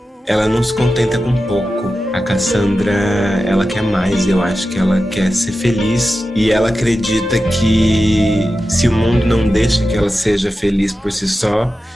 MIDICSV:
0, 0, Header, 1, 5, 480
1, 0, Start_track
1, 0, Tempo, 833333
1, 464, Time_signature, 4, 2, 24, 8
1, 5780, End_track
2, 0, Start_track
2, 0, Title_t, "Soft synth lead"
2, 0, Program_c, 0, 80
2, 245, Note_on_c, 0, 69, 91
2, 721, Note_on_c, 0, 74, 115
2, 730, Note_off_c, 0, 69, 0
2, 1192, Note_on_c, 0, 72, 97
2, 1201, Note_off_c, 0, 74, 0
2, 1441, Note_on_c, 0, 70, 79
2, 1450, Note_off_c, 0, 72, 0
2, 2153, Note_off_c, 0, 70, 0
2, 4068, Note_on_c, 0, 72, 104
2, 4549, Note_on_c, 0, 76, 108
2, 4557, Note_off_c, 0, 72, 0
2, 5035, Note_on_c, 0, 74, 97
2, 5044, Note_off_c, 0, 76, 0
2, 5278, Note_on_c, 0, 72, 94
2, 5286, Note_off_c, 0, 74, 0
2, 5780, Note_off_c, 0, 72, 0
2, 5780, End_track
3, 0, Start_track
3, 0, Title_t, "Vibraphone"
3, 0, Program_c, 1, 11
3, 467, Note_on_c, 1, 74, 81
3, 470, Note_on_c, 1, 65, 64
3, 693, Note_off_c, 1, 74, 0
3, 695, Note_off_c, 1, 65, 0
3, 827, Note_on_c, 1, 72, 58
3, 834, Note_on_c, 1, 64, 49
3, 939, Note_off_c, 1, 72, 0
3, 943, Note_off_c, 1, 64, 0
3, 951, Note_on_c, 1, 74, 73
3, 955, Note_on_c, 1, 65, 59
3, 1062, Note_off_c, 1, 74, 0
3, 1064, Note_off_c, 1, 65, 0
3, 1313, Note_on_c, 1, 72, 62
3, 1317, Note_on_c, 1, 64, 48
3, 1422, Note_off_c, 1, 72, 0
3, 1425, Note_off_c, 1, 64, 0
3, 1431, Note_on_c, 1, 70, 73
3, 1436, Note_on_c, 1, 62, 52
3, 1542, Note_off_c, 1, 70, 0
3, 1544, Note_off_c, 1, 62, 0
3, 1793, Note_on_c, 1, 74, 65
3, 1796, Note_on_c, 1, 65, 48
3, 1902, Note_off_c, 1, 74, 0
3, 1904, Note_off_c, 1, 65, 0
3, 1909, Note_on_c, 1, 72, 59
3, 1913, Note_on_c, 1, 65, 50
3, 2245, Note_off_c, 1, 72, 0
3, 2247, Note_off_c, 1, 65, 0
3, 2389, Note_on_c, 1, 74, 78
3, 2394, Note_on_c, 1, 65, 67
3, 2614, Note_off_c, 1, 74, 0
3, 2617, Note_off_c, 1, 65, 0
3, 2751, Note_on_c, 1, 72, 62
3, 2757, Note_on_c, 1, 64, 46
3, 2861, Note_off_c, 1, 72, 0
3, 2865, Note_off_c, 1, 64, 0
3, 2867, Note_on_c, 1, 74, 70
3, 2870, Note_on_c, 1, 65, 51
3, 2979, Note_off_c, 1, 74, 0
3, 2981, Note_off_c, 1, 65, 0
3, 3224, Note_on_c, 1, 72, 68
3, 3230, Note_on_c, 1, 64, 47
3, 3338, Note_off_c, 1, 72, 0
3, 3341, Note_off_c, 1, 64, 0
3, 3352, Note_on_c, 1, 70, 68
3, 3354, Note_on_c, 1, 62, 50
3, 3462, Note_off_c, 1, 70, 0
3, 3463, Note_off_c, 1, 62, 0
3, 3708, Note_on_c, 1, 74, 54
3, 3712, Note_on_c, 1, 65, 44
3, 3934, Note_off_c, 1, 74, 0
3, 3936, Note_off_c, 1, 65, 0
3, 4299, Note_on_c, 1, 74, 80
3, 4304, Note_on_c, 1, 65, 62
3, 4529, Note_off_c, 1, 74, 0
3, 4532, Note_off_c, 1, 65, 0
3, 4666, Note_on_c, 1, 72, 65
3, 4671, Note_on_c, 1, 64, 54
3, 4778, Note_off_c, 1, 72, 0
3, 4781, Note_off_c, 1, 64, 0
3, 4794, Note_on_c, 1, 74, 69
3, 4797, Note_on_c, 1, 65, 53
3, 4903, Note_off_c, 1, 74, 0
3, 4904, Note_off_c, 1, 65, 0
3, 5150, Note_on_c, 1, 72, 66
3, 5157, Note_on_c, 1, 64, 48
3, 5260, Note_off_c, 1, 72, 0
3, 5264, Note_off_c, 1, 64, 0
3, 5267, Note_on_c, 1, 69, 73
3, 5271, Note_on_c, 1, 60, 60
3, 5379, Note_off_c, 1, 69, 0
3, 5381, Note_off_c, 1, 60, 0
3, 5627, Note_on_c, 1, 74, 59
3, 5632, Note_on_c, 1, 65, 47
3, 5739, Note_off_c, 1, 74, 0
3, 5741, Note_off_c, 1, 65, 0
3, 5752, Note_on_c, 1, 72, 64
3, 5758, Note_on_c, 1, 64, 48
3, 5780, Note_off_c, 1, 64, 0
3, 5780, Note_off_c, 1, 72, 0
3, 5780, End_track
4, 0, Start_track
4, 0, Title_t, "Clean electric guitar"
4, 0, Program_c, 2, 27
4, 449, Note_on_c, 2, 58, 73
4, 465, Note_on_c, 2, 62, 68
4, 473, Note_on_c, 2, 69, 71
4, 486, Note_on_c, 2, 72, 77
4, 1412, Note_off_c, 2, 58, 0
4, 1419, Note_on_c, 2, 58, 53
4, 1420, Note_off_c, 2, 62, 0
4, 1427, Note_on_c, 2, 62, 52
4, 1436, Note_off_c, 2, 69, 0
4, 1436, Note_off_c, 2, 72, 0
4, 1441, Note_on_c, 2, 72, 57
4, 2135, Note_off_c, 2, 72, 0
4, 2138, Note_on_c, 2, 72, 56
4, 2141, Note_off_c, 2, 58, 0
4, 2145, Note_off_c, 2, 62, 0
4, 2149, Note_on_c, 2, 69, 45
4, 2160, Note_on_c, 2, 62, 44
4, 2374, Note_on_c, 2, 58, 76
4, 2380, Note_off_c, 2, 62, 0
4, 2381, Note_off_c, 2, 72, 0
4, 2386, Note_off_c, 2, 69, 0
4, 2387, Note_on_c, 2, 62, 67
4, 2397, Note_on_c, 2, 69, 76
4, 2408, Note_on_c, 2, 72, 71
4, 3325, Note_off_c, 2, 58, 0
4, 3332, Note_on_c, 2, 58, 65
4, 3334, Note_off_c, 2, 62, 0
4, 3341, Note_on_c, 2, 62, 58
4, 3346, Note_off_c, 2, 69, 0
4, 3349, Note_off_c, 2, 72, 0
4, 3349, Note_on_c, 2, 69, 62
4, 3353, Note_on_c, 2, 72, 65
4, 4053, Note_off_c, 2, 72, 0
4, 4055, Note_on_c, 2, 72, 50
4, 4057, Note_off_c, 2, 58, 0
4, 4062, Note_off_c, 2, 62, 0
4, 4067, Note_off_c, 2, 69, 0
4, 4069, Note_on_c, 2, 69, 50
4, 4077, Note_on_c, 2, 62, 43
4, 4291, Note_on_c, 2, 53, 59
4, 4299, Note_off_c, 2, 72, 0
4, 4306, Note_off_c, 2, 69, 0
4, 4306, Note_on_c, 2, 57, 60
4, 4310, Note_off_c, 2, 62, 0
4, 4317, Note_on_c, 2, 64, 68
4, 4327, Note_on_c, 2, 67, 68
4, 5252, Note_off_c, 2, 53, 0
4, 5255, Note_on_c, 2, 53, 58
4, 5261, Note_off_c, 2, 57, 0
4, 5263, Note_on_c, 2, 57, 62
4, 5265, Note_off_c, 2, 64, 0
4, 5272, Note_off_c, 2, 67, 0
4, 5272, Note_on_c, 2, 64, 62
4, 5279, Note_on_c, 2, 67, 66
4, 5780, Note_off_c, 2, 53, 0
4, 5780, Note_off_c, 2, 57, 0
4, 5780, Note_off_c, 2, 64, 0
4, 5780, Note_off_c, 2, 67, 0
4, 5780, End_track
5, 0, Start_track
5, 0, Title_t, "Fingered electric bass"
5, 0, Program_c, 3, 33
5, 4303, Note_on_c, 3, 29, 94
5, 4784, Note_off_c, 3, 29, 0
5, 4784, Note_on_c, 3, 33, 70
5, 4975, Note_off_c, 3, 33, 0
5, 5022, Note_on_c, 3, 29, 67
5, 5214, Note_off_c, 3, 29, 0
5, 5261, Note_on_c, 3, 36, 87
5, 5453, Note_off_c, 3, 36, 0
5, 5500, Note_on_c, 3, 34, 83
5, 5693, Note_off_c, 3, 34, 0
5, 5741, Note_on_c, 3, 33, 83
5, 5780, Note_off_c, 3, 33, 0
5, 5780, End_track
0, 0, End_of_file